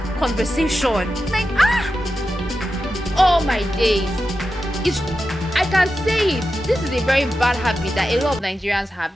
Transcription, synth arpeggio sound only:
0.04 0.11 F#3 loud
0.15 0.22 B3 medium
0.26 0.34 F#3 medium
0.37 0.45 F#3 medium
0.49 0.56 B3 medium
0.60 0.67 F#3 medium
0.71 0.78 F#3 loud
0.82 0.90 B3 medium
0.93 1.01 F#3 medium
1.05 1.12 F#3 loud
1.16 1.23 B3 medium
1.27 1.34 F#3 medium
1.38 1.46 F#3 medium
1.49 1.57 B3 medium
1.60 1.68 F#3 medium
1.72 1.79 F#3 loud
1.83 1.90 B3 medium
1.94 2.02 F#3 medium
2.05 2.13 F#3 loud
2.16 2.24 B3 medium
2.28 2.35 F#3 medium
2.39 2.46 F#3 loud
2.50 2.57 B3 medium
2.61 2.69 F#3 medium
2.72 2.80 F#3 loud
2.84 2.91 B3 medium
2.95 3.02 F#3 medium
3.06 3.13 F#3 loud
3.17 3.25 B3 medium
3.28 3.36 F#3 medium
3.40 3.47 F#3 loud
3.51 3.58 B3 medium
3.62 3.69 F#3 medium
3.73 3.81 F#3 loud
3.84 3.92 B3 medium
3.96 4.03 F#3 medium
4.07 4.14 F#3 loud
4.18 4.25 B3 medium
4.29 4.37 F#3 medium
4.40 4.48 F#3 loud
4.52 4.59 B3 medium
4.63 4.70 F#3 medium
4.74 4.81 F#3 loud
4.85 4.93 A3 medium
4.96 5.04 E3 medium
5.08 5.15 E3 loud
5.19 5.26 A3 medium
5.30 5.37 E3 medium
5.41 5.49 E3 loud
5.52 5.60 A3 medium
5.64 5.71 E3 medium
5.75 5.82 E3 loud
5.86 5.93 A3 medium
5.97 6.04 E3 medium
6.08 6.16 E3 loud
6.19 6.27 A3 medium
6.31 6.38 E3 medium
6.42 6.49 E3 loud
6.53 6.60 A3 medium
6.64 6.72 E3 medium
6.75 6.83 E3 loud
6.87 6.94 A3 medium
6.98 7.05 E3 medium
7.09 7.16 E3 loud
7.20 7.28 A3 medium
7.31 7.39 E3 medium
7.43 7.50 E3 loud
7.54 7.61 A3 medium
7.65 7.72 E3 medium
7.76 7.84 E3 loud
7.87 7.95 A3 medium
7.99 8.06 E3 medium
8.10 8.17 E3 medium
8.21 8.28 A3 medium
8.32 8.39 E3 medium

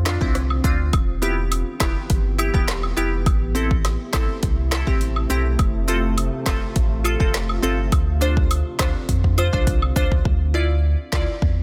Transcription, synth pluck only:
0.06 0.12 D4 medium
0.06 0.12 F4 loud
0.21 0.32 C4 medium
0.21 0.32 D4 medium
0.21 0.33 E4 medium
0.64 0.76 C4 medium
0.64 0.77 D4 medium
0.64 0.77 F4 loud
1.22 1.34 B3 medium
1.22 1.35 E4 medium
1.22 1.35 G4 loud
1.80 1.93 B3 medium
1.80 1.93 E4 medium
1.80 1.93 G4 medium
2.38 2.45 E4 medium
2.38 2.45 G4 loud
2.54 2.65 B3 medium
2.54 2.65 E4 medium
2.54 2.65 G4 medium
2.97 3.09 B3 medium
2.97 3.09 E4 medium
2.97 3.10 G4 loud
3.55 3.67 C4 medium
3.55 3.68 E4 medium
3.55 3.68 A4 medium
4.13 4.26 C4 medium
4.13 4.26 E4 medium
4.13 4.26 A4 loud
4.71 4.78 E4 loud
4.71 4.78 A4 loud
4.87 4.98 C4 medium
4.87 4.98 E4 medium
4.87 4.99 G4 medium
5.30 5.42 C4 medium
5.30 5.43 E4 medium
5.30 5.43 G4 loud
5.88 6.00 C4 medium
5.88 6.01 F4 medium
5.88 6.01 A4 medium
6.46 6.59 C4 medium
6.46 6.59 F4 medium
6.46 6.59 A4 loud
7.04 7.11 F4 medium
7.04 7.11 A4 loud
7.20 7.31 C4 medium
7.20 7.31 F4 medium
7.20 7.32 A4 medium
7.63 7.75 C4 medium
7.63 7.75 F4 medium
7.63 7.76 A4 loud
8.21 8.34 D4 medium
8.21 8.34 F4 medium
8.21 8.34 C5 loud
8.79 8.92 D4 medium
8.79 8.92 F4 medium
8.79 8.92 C5 medium
9.38 9.44 F4 medium
9.38 9.44 C5 loud
9.53 9.64 D4 medium
9.53 9.64 F4 medium
9.53 9.65 C5 medium
9.96 10.08 D4 medium
9.96 10.09 F4 medium
9.96 10.09 C5 loud
10.54 10.67 E4 medium
10.54 10.67 F4 medium
10.54 10.67 D5 medium
11.13 11.25 E4 medium
11.13 11.25 F4 medium
11.13 11.25 D5 medium

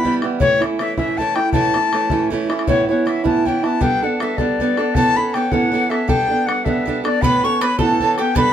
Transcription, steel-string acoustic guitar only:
0.03 0.22 E3 medium
0.03 0.22 G3 medium
0.03 0.22 B3 medium
0.03 0.21 E4 medium
0.22 0.40 E3 soft
0.22 0.40 G3 medium
0.22 0.41 B3 medium
0.22 0.40 E4 soft
0.40 0.61 A2 medium
0.40 0.62 E3 medium
0.40 0.62 A3 medium
0.40 0.61 C#4 medium
0.40 0.59 E4 medium
0.60 0.79 A3 soft
0.60 0.80 C#4 soft
0.60 0.79 E4 medium
0.79 0.97 E3 medium
0.79 0.98 A3 medium
0.79 0.97 C#4 medium
0.79 0.96 E4 medium
0.97 1.19 A2 soft
0.97 1.17 E3 medium
0.97 1.19 A3 medium
0.97 1.19 C#4 medium
0.97 1.18 E4 medium
1.19 1.36 E3 medium
1.19 1.37 A3 medium
1.19 1.36 C#4 medium
1.19 1.35 E4 medium
1.36 1.53 A3 soft
1.36 1.53 C#4 soft
1.36 1.54 E4 medium
1.53 1.75 A2 medium
1.53 1.75 E3 medium
1.53 1.75 A3 medium
1.53 1.75 C#4 medium
1.53 1.74 E4 medium
1.75 1.92 A3 soft
1.75 1.93 C#4 soft
1.75 1.93 E4 medium
1.93 2.11 E3 soft
1.93 2.10 A3 medium
1.93 2.10 C#4 medium
1.93 2.09 E4 medium
2.10 2.33 A2 medium
2.10 2.29 E3 medium
2.10 2.30 A3 medium
2.10 2.31 C#4 medium
2.10 2.32 E4 medium
2.30 2.49 E3 medium
2.30 2.50 A3 medium
2.30 2.50 C#4 medium
2.30 2.48 E4 medium
2.49 2.68 A3 soft
2.49 2.67 C#4 medium
2.49 2.67 E4 medium
2.67 2.89 A2 medium
2.67 2.89 E3 medium
2.67 2.89 B3 medium
2.67 2.89 C#4 medium
2.67 2.87 E4 medium
2.89 3.06 B3 soft
2.89 3.06 C#4 soft
2.89 3.07 E4 medium
3.05 3.24 E3 medium
3.05 3.24 B3 medium
3.05 3.23 C#4 medium
3.05 3.23 E4 medium
3.24 3.46 A2 medium
3.24 3.44 E3 soft
3.24 3.45 B3 medium
3.24 3.46 C#4 medium
3.24 3.45 E4 medium
3.45 3.63 E3 medium
3.45 3.64 B3 medium
3.45 3.63 C#4 medium
3.45 3.62 E4 medium
3.63 3.80 B3 soft
3.63 3.81 C#4 medium
3.63 3.81 E4 medium
3.81 4.02 G3 medium
3.81 4.03 B3 medium
3.81 4.03 D4 medium
3.81 4.01 A4 medium
4.03 4.20 B3 soft
4.03 4.20 D4 medium
4.03 4.21 A4 medium
4.20 4.38 G3 soft
4.20 4.39 B3 medium
4.20 4.38 D4 medium
4.20 4.37 A4 medium
4.38 4.59 G3 medium
4.38 4.60 B3 medium
4.38 4.60 D4 medium
4.38 4.59 A4 medium
4.60 4.78 G3 medium
4.60 4.78 B3 medium
4.60 4.77 D4 medium
4.60 4.76 A4 medium
4.78 4.95 B3 soft
4.78 4.96 D4 medium
4.78 4.95 A4 medium
4.95 5.17 A2 medium
4.95 5.17 E3 medium
4.95 5.17 B3 medium
4.95 5.17 C#4 medium
4.95 5.15 A4 medium
5.16 5.34 B3 soft
5.16 5.35 C#4 soft
5.16 5.34 A4 medium
5.34 5.52 E3 medium
5.34 5.52 B3 medium
5.34 5.51 C#4 medium
5.34 5.51 A4 medium
5.52 5.74 A2 medium
5.52 5.70 E3 medium
5.52 5.72 B3 medium
5.52 5.73 C#4 medium
5.52 5.73 A4 medium
5.72 5.90 E3 medium
5.72 5.91 B3 medium
5.72 5.91 C#4 medium
5.72 5.89 A4 medium
5.90 6.07 B3 soft
5.90 6.09 C#4 soft
5.90 6.08 A4 medium
6.08 6.29 G3 medium
6.08 6.30 B3 medium
6.08 6.29 D4 medium
6.08 6.27 A4 medium
6.29 6.47 B3 soft
6.29 6.48 D4 medium
6.29 6.47 A4 soft
6.47 6.65 G3 medium
6.47 6.66 B3 medium
6.47 6.65 D4 medium
6.47 6.64 A4 medium
6.65 6.84 G3 medium
6.65 6.86 B3 medium
6.65 6.87 D4 medium
6.65 6.87 A4 medium
6.86 7.04 G3 medium
6.86 7.05 B3 medium
6.86 7.04 D4 medium
6.86 7.03 A4 medium
7.04 7.22 B3 soft
7.04 7.23 D4 soft
7.04 7.22 A4 medium
7.22 7.44 A2 medium
7.22 7.44 E3 medium
7.22 7.44 B3 medium
7.22 7.44 C#4 medium
7.22 7.43 A4 medium
7.44 7.61 B3 soft
7.44 7.62 C#4 soft
7.44 7.62 A4 medium
7.61 7.79 E3 soft
7.61 7.79 B3 medium
7.61 7.78 C#4 medium
7.61 7.78 A4 medium
7.79 8.01 A2 soft
7.79 7.99 E3 medium
7.79 8.00 B3 medium
7.79 8.01 C#4 medium
7.79 8.00 A4 medium
8.01 8.19 E3 medium
8.01 8.19 B3 medium
8.01 8.18 C#4 medium
8.01 8.17 A4 medium
8.18 8.35 B3 soft
8.18 8.36 C#4 soft
8.18 8.36 A4 medium
8.35 8.53 G3 medium
8.35 8.53 B3 medium
8.35 8.53 D4 medium
8.35 8.53 A4 medium

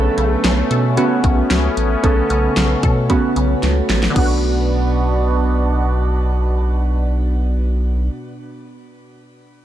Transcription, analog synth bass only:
0.18 0.36 B1 medium
0.44 0.63 B1 loud
0.71 0.99 B2 loud
1.24 1.42 B1 loud
1.50 1.69 C#2 medium
1.77 1.96 A1 medium
2.04 2.22 B1 loud
2.30 2.49 B1 loud
2.57 2.75 B1 loud
2.83 3.11 B2 medium
3.36 3.55 B1 loud
3.63 3.81 C#2 medium
3.89 4.08 A1 loud
4.16 8.09 B1 loud

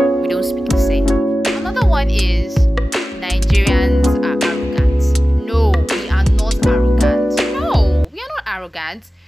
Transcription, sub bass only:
0.71 1.17 F#1 loud
1.65 1.72 A1 soft
1.82 2.41 A1 loud
2.57 2.86 A1 medium
3.30 3.60 G#1 medium
3.67 4.13 C#2 loud
4.62 4.68 C#2 soft
4.78 5.37 C#2 loud
5.53 5.82 D2 medium
6.10 6.28 C#2 loud
6.27 6.56 F#1 medium
6.63 7.09 B1 loud
7.58 7.65 D2 soft
7.74 8.04 D2 medium

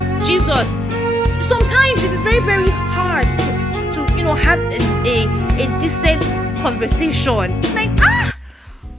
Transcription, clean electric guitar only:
0.00 0.39 F#3 medium
0.00 0.40 A#3 medium
0.00 0.40 C#4 medium
0.00 0.38 F#4 medium
0.39 0.54 A#3 soft
0.39 0.54 C#4 soft
0.39 0.54 F#4 medium
0.53 0.88 F#3 medium
0.53 0.90 A#3 medium
0.53 0.90 C#4 medium
0.53 0.90 F#4 medium
0.89 1.11 F#3 medium
0.89 1.11 A#3 medium
0.89 1.11 C#4 medium
0.89 1.09 F#4 medium
1.11 1.23 A#3 soft
1.11 1.25 C#4 soft
1.11 1.25 F#4 medium
1.23 1.45 F#3 medium
1.23 1.46 A#3 medium
1.23 1.46 C#4 medium
1.23 1.44 F#4 medium
1.46 1.95 A#3 soft
1.46 1.95 C#4 medium
1.46 1.95 F#4 medium
1.95 2.29 F#3 medium
1.95 2.30 A#3 medium
1.95 2.32 C#4 medium
1.95 2.32 F#4 medium
2.30 2.52 F#3 medium
2.30 2.52 A#3 medium
2.30 2.52 C#4 medium
2.30 2.50 F#4 medium
2.51 2.65 A#3 soft
2.51 2.67 C#4 soft
2.51 2.66 F#4 medium
2.66 3.23 F#3 medium
2.66 3.23 A#3 medium
2.66 3.23 F4 medium
2.66 3.21 G#4 medium
3.22 3.37 A#3 soft
3.22 3.38 F4 soft
3.22 3.37 G#4 medium
3.37 3.70 F#3 medium
3.37 3.72 A#3 medium
3.37 3.73 G#4 medium
3.71 3.93 F#3 medium
3.71 3.94 A#3 medium
3.71 3.92 F4 medium
3.71 3.90 G#4 medium
3.91 4.07 A#3 soft
3.91 4.08 F4 soft
3.91 4.07 G#4 medium
4.08 4.29 F#3 medium
4.08 4.29 A#3 medium
4.08 4.29 F4 medium
4.08 4.27 G#4 medium
4.29 4.78 A#3 soft
4.29 4.79 F4 soft
4.29 4.79 G#4 medium
4.78 5.13 F#3 medium
4.78 5.14 A#3 medium
4.78 5.15 F4 medium
4.78 5.15 G#4 medium
5.14 5.35 F#3 medium
5.14 5.36 A#3 medium
5.14 5.36 F4 medium
5.14 5.34 G#4 medium
5.35 5.49 A#3 soft
5.35 5.50 F4 medium
5.35 5.49 G#4 medium
5.49 6.06 F#3 medium
5.49 6.07 A#3 medium
5.49 6.06 C#4 medium
5.49 6.05 F#4 medium
6.06 6.20 A#3 soft
6.06 6.21 C#4 medium
6.06 6.20 F#4 medium
6.21 6.55 F#3 medium
6.21 6.56 A#3 medium
6.21 6.57 C#4 medium
6.21 6.57 F#4 medium
6.56 6.77 F#3 medium
6.56 6.78 A#3 medium
6.56 6.78 C#4 medium
6.56 6.76 F#4 medium
6.77 6.91 A#3 soft
6.77 6.93 C#4 soft
6.77 6.92 F#4 medium
6.92 7.13 F#3 medium
6.92 7.13 A#3 medium
6.92 7.14 C#4 medium
6.92 7.12 F#4 medium
7.13 7.50 A#3 soft
7.13 7.49 C#4 medium
7.13 7.47 F#4 medium
7.49 7.62 A#3 soft
7.49 7.63 C#4 soft
7.49 7.63 F#4 medium
7.62 7.96 F#3 medium
7.62 7.97 A#3 medium
7.62 7.98 C#4 medium
7.62 7.99 F#4 medium
7.97 8.19 F#3 medium
7.97 8.19 A#3 medium
7.97 8.19 C#4 medium
7.97 8.18 F#4 medium
8.19 8.31 A#3 soft
8.19 8.31 C#4 soft
8.19 8.31 F#4 medium

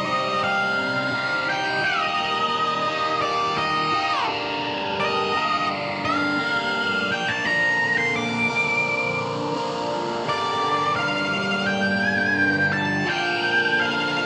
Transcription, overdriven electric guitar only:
0.05 1.10 C3 medium
0.05 1.12 G3 medium
0.05 1.10 C4 medium
0.05 1.10 D#4 medium
0.05 1.15 G4 medium
1.11 1.80 C3 medium
1.11 1.82 G3 medium
1.11 1.81 C4 medium
1.11 1.82 D#4 medium
1.15 1.85 G4 medium
1.81 2.86 D#3 medium
1.81 2.89 G3 medium
1.81 2.88 A#3 medium
1.81 2.86 D#4 loud
1.81 2.87 G4 medium
2.87 3.91 D#3 medium
2.87 3.92 G3 medium
2.87 3.93 A#3 medium
2.87 3.91 D#4 medium
2.87 3.91 G4 medium
3.92 4.26 D#3 medium
3.92 4.27 G3 medium
3.92 4.30 A#3 medium
3.92 4.27 D#4 medium
3.92 4.27 G4 medium
4.28 5.32 G2 medium
4.28 5.32 D3 medium
4.28 5.32 G3 medium
4.28 5.36 A#3 medium
4.28 5.36 D4 medium
4.28 5.36 A#4 loud
5.34 6.37 G2 medium
5.34 6.38 D3 medium
5.34 6.38 G3 medium
5.34 6.40 A#3 medium
5.34 6.40 D4 medium
5.34 6.39 A#4 medium
6.39 7.10 G2 medium
6.39 7.09 D3 medium
6.39 7.09 G3 medium
6.39 7.46 A#3 medium
6.39 7.47 D4 medium
6.39 7.48 A#4 medium
7.44 8.48 A#2 loud
7.44 8.48 D3 loud
7.44 8.49 F3 loud
7.44 8.49 A#3 medium
7.44 8.49 D4 loud
7.44 8.49 A#4 loud
8.50 9.52 A#2 medium
8.50 9.53 D3 medium
8.50 9.54 F3 medium
8.50 9.54 A#3 medium
8.50 9.54 D4 medium
8.50 9.54 A#4 medium
9.53 10.23 A#2 medium
9.53 10.23 D3 medium
9.53 10.24 F3 medium
9.53 10.24 A#3 medium
9.53 10.25 D4 medium
9.53 10.25 A#4 medium
10.24 13.04 G2 loud
10.24 13.05 D3 loud
10.24 13.05 G3 medium
10.24 13.06 A#3 loud
10.24 13.06 D4 medium
10.24 13.06 A#4 medium
13.06 14.26 A#2 medium
13.06 14.26 D3 medium
13.06 14.26 F3 medium
13.06 14.26 A#3 medium
13.06 14.26 D4 loud
13.06 14.26 A#4 loud

